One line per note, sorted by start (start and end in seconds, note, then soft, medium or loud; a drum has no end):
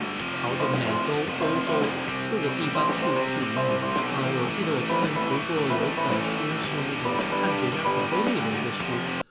0.00 0.17 G2 medium
0.00 0.18 D3 medium
0.00 0.18 G3 medium
0.19 0.62 F1 medium
0.19 0.45 F2 medium
0.19 0.45 C3 medium
0.19 0.46 F3 loud
0.19 kick loud
0.19 open hi-hat soft
0.33 muted clean electric guitar stroke soft
0.46 0.71 F2 medium
0.46 0.72 C3 medium
0.46 0.73 F3 medium
0.60 0.72 A3 medium
0.60 0.72 C4 medium
0.60 0.73 E4 medium
0.60 0.73 C5 medium
0.73 0.95 F1 medium
0.73 1.00 F2 medium
0.73 1.00 C3 medium
0.73 1.01 F3 medium
0.73 muted clean electric guitar stroke soft
0.73 snare loud
0.73 open hi-hat soft
0.86 1.04 A3 medium
0.86 1.04 C4 medium
0.86 1.04 E4 medium
0.86 1.04 C5 medium
1.01 1.27 F2 medium
1.01 1.27 C3 medium
1.01 1.28 F3 medium
1.14 kick medium
1.27 1.59 F1 medium
1.27 1.53 F2 medium
1.27 1.54 C3 medium
1.27 1.54 F3 loud
1.27 muted clean electric guitar stroke soft
1.27 kick medium
1.27 open hi-hat soft
1.41 1.59 A3 medium
1.41 1.58 C4 medium
1.41 1.58 E4 medium
1.41 1.58 C5 medium
1.54 1.80 F2 medium
1.54 1.80 C3 medium
1.54 1.81 F3 medium
1.67 1.99 F1 medium
1.67 1.85 A3 medium
1.67 1.85 C4 medium
1.67 1.85 E4 medium
1.67 1.84 C5 medium
1.81 2.06 F2 medium
1.81 2.06 C3 medium
1.81 2.07 F3 medium
1.81 snare loud
1.81 open hi-hat soft
1.94 muted clean electric guitar stroke soft
2.07 2.50 C2 medium
2.07 2.32 C3 medium
2.07 2.33 G3 medium
2.07 2.34 C4 medium
2.07 kick medium
2.33 2.59 C3 medium
2.33 2.60 G3 medium
2.33 2.61 C4 loud
2.33 open hi-hat soft
2.48 muted clean electric guitar stroke soft
2.60 3.03 A1 medium
2.60 2.86 C3 medium
2.60 2.87 G3 medium
2.60 2.88 C4 medium
2.75 2.88 G3 medium
2.75 2.89 C4 medium
2.75 2.89 E4 medium
2.75 2.88 C5 medium
2.87 3.13 C3 medium
2.87 3.14 G3 medium
2.87 3.15 C4 medium
2.87 muted clean electric guitar stroke soft
2.87 snare loud
2.87 open hi-hat soft
3.02 3.20 G3 medium
3.02 3.20 C4 medium
3.02 3.20 E4 medium
3.02 3.19 C5 medium
3.14 3.40 C3 medium
3.14 3.36 C3 medium
3.14 3.41 G3 medium
3.14 3.42 C4 medium
3.28 kick medium
3.41 3.68 C3 medium
3.41 3.69 G3 medium
3.41 3.69 C4 loud
3.41 muted clean electric guitar stroke soft
3.41 kick medium
3.41 open hi-hat soft
3.55 3.66 C2 medium
3.55 3.74 G3 medium
3.55 3.74 C4 medium
3.55 3.73 E4 medium
3.55 3.73 C5 medium
3.69 3.93 C2 medium
3.69 3.94 C3 medium
3.69 3.94 G3 medium
3.69 3.95 C4 medium
3.82 4.00 G3 medium
3.82 4.00 C4 medium
3.82 4.00 E4 medium
3.82 4.00 C5 medium
3.95 4.20 B1 medium
3.95 4.21 C3 medium
3.95 4.21 G3 medium
3.95 4.22 C4 medium
3.95 snare loud
3.95 open hi-hat soft
4.10 muted clean electric guitar stroke soft
4.22 4.47 A1 medium
4.22 4.48 C3 medium
4.22 4.48 G3 medium
4.22 4.48 C4 medium
4.48 4.91 A1 medium
4.48 4.75 A2 medium
4.48 4.76 E3 medium
4.48 4.77 A3 medium
4.48 kick loud
4.48 open hi-hat soft
4.63 muted clean electric guitar stroke soft
4.76 5.02 A2 medium
4.76 5.02 E3 medium
4.76 5.03 A3 medium
4.89 5.02 A3 medium
4.89 5.02 C4 medium
4.89 5.02 E4 medium
4.89 5.02 B4 medium
5.02 5.24 A1 medium
5.02 5.30 A2 medium
5.02 5.29 E3 medium
5.02 5.31 A3 medium
5.02 muted clean electric guitar stroke soft
5.02 snare loud
5.02 open hi-hat soft
5.15 5.34 A3 medium
5.15 5.34 C4 medium
5.15 5.34 E4 medium
5.15 5.33 B4 medium
5.31 5.55 A2 medium
5.31 5.56 E3 medium
5.31 5.57 A3 medium
5.42 kick medium
5.42 snare soft
5.55 5.88 A1 medium
5.55 5.82 A2 medium
5.55 5.83 E3 medium
5.55 5.83 A3 medium
5.55 muted clean electric guitar stroke soft
5.55 kick medium
5.55 open hi-hat soft
5.70 5.88 A3 medium
5.70 5.88 C4 medium
5.70 5.88 E4 medium
5.70 5.88 B4 medium
5.83 6.09 A2 medium
5.83 6.10 E3 medium
5.83 6.10 A3 medium
5.96 6.39 A1 medium
5.96 6.15 A3 medium
5.96 6.15 C4 medium
5.96 6.15 E4 medium
5.96 6.15 B4 medium
6.10 6.36 A2 medium
6.10 6.36 E3 medium
6.10 6.37 A3 medium
6.10 snare loud
6.10 open hi-hat soft
6.25 muted clean electric guitar stroke soft
6.37 6.63 A2 medium
6.37 6.63 E3 medium
6.37 6.63 A3 medium
6.50 6.61 A1 medium
6.63 6.85 G1 loud
6.63 6.89 G2 medium
6.63 6.90 D3 medium
6.63 6.91 G3 loud
6.63 kick loud
6.63 open hi-hat medium
6.78 muted clean electric guitar stroke soft
6.90 7.33 E1 medium
6.90 7.16 G2 medium
6.90 7.17 D3 medium
6.90 7.18 G3 medium
7.05 7.18 B3 medium
7.05 7.18 D4 medium
7.05 7.18 G4 medium
7.05 7.18 B4 medium
7.18 7.44 G2 medium
7.18 7.44 D3 medium
7.18 7.45 G3 medium
7.18 muted clean electric guitar stroke soft
7.18 snare loud
7.18 open hi-hat soft
7.32 7.50 B3 medium
7.32 7.50 D4 medium
7.32 7.49 G4 medium
7.32 7.49 B4 medium
7.45 7.66 G2 medium
7.45 7.70 G2 medium
7.45 7.72 D3 medium
7.45 7.72 G3 medium
7.59 kick medium
7.71 7.99 G2 medium
7.71 8.00 D3 medium
7.71 8.00 G3 loud
7.71 muted clean electric guitar stroke soft
7.71 kick medium
7.71 open hi-hat soft
7.85 8.07 G1 medium
7.85 8.03 B3 medium
7.85 8.03 D4 medium
7.85 8.03 G4 medium
7.85 8.03 B4 medium
8.00 8.26 G2 medium
8.00 8.26 D3 medium
8.00 8.27 G3 medium
8.12 8.30 B3 medium
8.12 8.30 D4 medium
8.12 8.29 G4 medium
8.12 8.30 B4 medium
8.26 8.52 G2 medium
8.26 8.53 D3 medium
8.26 8.54 G3 medium
8.26 snare loud
8.26 open hi-hat soft
8.38 8.60 D2 medium
8.38 muted clean electric guitar stroke soft
8.53 8.78 G2 medium
8.53 8.79 D3 medium
8.53 8.79 G3 medium
8.80 9.21 F1 medium
8.80 9.06 F2 medium
8.80 9.07 C3 medium
8.80 9.07 F3 medium
8.80 kick loud
8.80 open hi-hat soft
8.93 muted clean electric guitar stroke soft
9.07 9.21 F2 medium
9.07 9.21 C3 medium
9.07 9.21 F3 medium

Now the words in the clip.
朝着美洲、欧洲各个地方去去移民。呃，我记得我之前读过有一本书是那个汉学家孔飞利的一个书